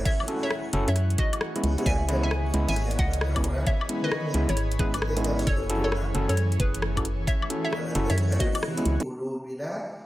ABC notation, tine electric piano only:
X:1
M:4/4
L:1/16
Q:"Swing 16ths" 1/4=133
K:F#dor
V:1 name="Tine electric piano"
z2 [CEFA]2 z2 [CEFA] z6 [G,B,CE]2 [G,B,CE] | z2 [G,B,CE]2 z2 [G,B,CE]2 z4 z [G,B,CE] z2 | z2 [G,B,CE]2 z2 [G,B,CE] z3 [G,B,CE] z2 [G,B,CE]3 | z2 [CEFA]2 z2 [CEFA]2 z4 z [CEFA] z2 |
z2 [CEFA]2 z2 [CEFA] z6 [G,B,CE]2 z |]